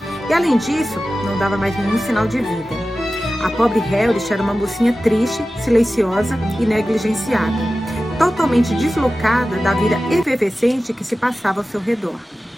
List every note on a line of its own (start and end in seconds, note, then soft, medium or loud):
0.00 0.47 G1 medium
0.00 1.03 D4 soft
0.00 0.47 G4 medium
0.00 0.22 D5 medium
0.00 0.21 D6 medium
0.08 0.22 G3 soft
0.21 0.35 D3 soft
0.21 0.35 B4 medium
0.21 0.35 B5 medium
0.35 0.49 G3 soft
0.35 0.49 G4 medium
0.35 0.49 G5 medium
0.48 1.04 F#1 medium
0.48 0.62 D3 medium
0.48 1.04 A4 medium
0.48 0.63 A4 medium
0.48 0.54 A5 medium
0.63 0.77 F#3 soft
0.63 0.78 G4 medium
0.63 0.68 G5 medium
0.75 0.91 A3 soft
0.75 0.90 A4 medium
0.75 0.89 A5 medium
0.92 1.05 F#3 medium
0.92 1.05 C#5 medium
0.92 1.05 C#6 medium
1.04 1.58 G1 medium
1.04 1.17 D3 medium
1.04 1.58 D4 medium
1.04 1.31 G4 medium
1.04 1.60 B4 medium
1.04 1.59 B5 medium
1.18 1.31 G3 soft
1.31 1.45 D3 medium
1.31 1.59 D4 medium
1.46 1.59 G3 medium
1.58 2.03 G1 medium
1.58 2.70 E4 medium
1.58 1.86 G4 medium
1.58 1.87 G5 medium
1.86 2.07 G3 medium
1.86 2.08 E4 medium
1.86 2.14 D5 medium
1.86 1.96 D6 medium
2.13 2.58 A1 medium
2.13 2.21 C5 medium
2.13 2.23 C6 medium
2.41 2.62 F#3 medium
2.41 2.63 F#4 medium
2.41 2.69 A4 medium
2.41 2.51 A5 medium
2.70 3.14 A#1 medium
2.70 3.25 F#4 medium
2.70 2.97 C#5 medium
2.70 2.79 C#6 medium
2.97 3.18 F#3 medium
2.97 3.18 E4 medium
2.97 3.25 E5 medium
2.97 3.25 E6 medium
3.25 3.70 B1 medium
3.25 3.82 D#4 medium
3.25 3.54 D#5 medium
3.25 3.54 D#6 medium
3.53 3.74 F#3 medium
3.53 3.74 D#4 medium
3.53 3.59 B4 medium
3.53 3.68 B5 medium
3.66 3.81 A4 medium
3.66 3.83 A5 medium
3.79 4.27 C2 medium
3.79 4.39 E4 medium
3.79 4.09 G4 medium
3.79 4.11 G5 medium
4.08 4.32 E3 medium
4.08 4.32 E4 medium
4.08 4.24 C5 medium
4.13 4.26 C6 medium
4.24 4.39 B4 medium
4.24 4.40 B5 medium
4.39 4.85 B1 medium
4.39 4.96 F#4 medium
4.39 4.67 A4 medium
4.39 4.47 A5 medium
4.67 4.90 F#3 medium
4.67 4.90 D#4 medium
4.67 4.97 F#4 medium
4.67 4.96 F#5 medium
4.96 5.43 E2 medium
4.96 5.83 E4 medium
4.96 5.49 G4 medium
4.96 5.85 E5 medium
5.26 5.48 G3 medium
5.26 5.48 E4 medium
5.56 6.02 B1 medium
5.56 5.64 A4 medium
5.85 6.07 G3 medium
5.85 6.07 E4 medium
5.85 6.13 G4 soft
6.12 6.64 E2 medium
6.12 6.22 B3 medium
6.12 6.28 B3 soft
6.12 6.28 G4 soft
6.12 6.27 E5 soft
6.12 6.20 B5 medium
6.28 6.42 E4 soft
6.28 6.43 B4 soft
6.28 6.42 G5 medium
6.41 6.50 G3 medium
6.41 6.57 B3 soft
6.41 6.57 G4 medium
6.41 6.56 E5 soft
6.41 6.49 G5 medium
6.56 6.71 E4 soft
6.56 6.70 B4 medium
6.56 6.71 G5 soft
6.71 7.20 D2 medium
6.71 6.98 F#3 medium
6.71 6.84 D4 medium
6.71 6.84 A4 medium
6.71 6.79 F#5 medium
6.71 6.84 A5 medium
6.85 6.99 F#4 soft
6.85 6.99 D5 soft
6.85 6.99 F#5 soft
6.99 7.26 G3 medium
6.99 7.13 D4 soft
6.99 7.13 A4 soft
6.99 7.26 G5 medium
6.99 7.13 A5 soft
7.13 7.27 F#4 soft
7.13 7.27 D5 soft
7.13 7.28 F#5 medium
7.26 7.76 D#2 medium
7.26 8.09 A3 medium
7.26 7.40 D#4 soft
7.26 7.40 B4 medium
7.26 7.40 D#5 medium
7.26 8.09 A5 medium
7.42 7.55 F#4 soft
7.42 7.56 A4 soft
7.42 7.56 F#5 soft
7.55 7.69 D#4 soft
7.55 7.69 B4 soft
7.55 7.70 D#5 soft
7.69 7.83 F#4 medium
7.69 7.83 A4 soft
7.69 7.84 F#5 medium
7.83 8.33 D#2 medium
7.83 7.96 D#4 medium
7.83 7.96 B4 medium
7.83 7.97 D#5 medium
7.97 8.11 F#4 medium
7.97 8.11 A4 medium
7.97 8.13 F#5 soft
8.11 8.25 D#4 medium
8.11 8.25 B4 medium
8.11 8.26 D#5 soft
8.25 8.39 F#4 soft
8.25 8.39 A4 soft
8.25 8.40 F#5 medium
8.38 8.88 E2 medium
8.38 8.65 B3 medium
8.38 8.53 E4 medium
8.38 8.53 B4 medium
8.38 8.53 G5 medium
8.38 8.46 B5 medium
8.53 8.67 G4 medium
8.53 8.68 E5 medium
8.67 8.95 G3 medium
8.67 8.82 E4 medium
8.67 8.82 B4 medium
8.67 8.95 G5 medium
8.71 8.83 G5 medium
8.80 8.95 G4 medium
8.80 8.97 E5 medium
8.94 9.44 D#2 medium
8.94 9.24 F#3 medium
8.94 9.08 F#4 medium
8.94 9.08 B4 medium
8.94 9.09 D#5 soft
8.94 9.23 F#5 medium
9.09 9.23 A4 medium
9.09 9.24 D#5 medium
9.09 9.24 F#5 medium
9.23 9.51 A3 medium
9.23 9.37 F#4 medium
9.23 9.37 B4 medium
9.23 9.37 D#5 soft
9.23 9.31 A5 medium
9.37 9.51 A4 soft
9.37 9.51 D#5 medium
9.37 9.52 F#5 medium
9.50 10.00 E2 medium
9.50 10.23 B3 loud
9.50 9.63 E4 medium
9.50 9.63 G4 medium
9.50 9.65 E5 medium
9.50 10.23 B5 medium
9.64 9.77 E4 medium
9.64 9.77 G4 medium
9.64 9.79 G5 medium
9.78 9.90 E4 medium
9.78 9.90 G4 medium
9.78 9.93 E5 medium
9.91 10.04 E4 medium
9.91 10.04 G4 medium
9.91 10.07 G5 medium
10.05 10.23 E2 medium
10.05 10.17 E4 medium
10.05 10.17 G4 medium
10.05 10.20 E5 medium
10.18 10.23 E4 medium
10.18 10.23 G4 medium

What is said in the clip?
E além disso, não dava mais nenhum sinal de vida. A pobre Harriet era uma mocinha triste, silenciosa e negligenciada, totalmente deslocada da vida efervescente que se passava ao seu redor.